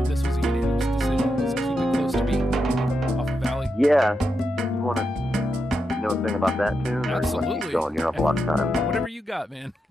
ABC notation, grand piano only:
X:1
M:4/4
L:1/8
Q:1/4=159
K:Gdor
V:1 name="Grand piano"
[_D,_D_d] [F,F_A]2 [D,Dd]2 [F,FA] [D,Dd] [D,Dd]- | [_D,_D_d] [F,F_A]2 [=B,,=B,=B] [=D,=DF] [B,,B,B]2 [C,Cc] | [K:Flyd] z2 e3 c2 e | z2 g3 e2 g |
z2 g3 _e2 f | z4 z [E^GBe] [FBdf] [EGBe] |]
V:2 name="Grand piano"
z8 | z8 | [K:Flyd] [A,DE] z6 z | [A,_B,F]4 [B,DE] z3 |
[G,_A,_B,_E]8 | z3 [F,^G,D]4- [F,G,D] |]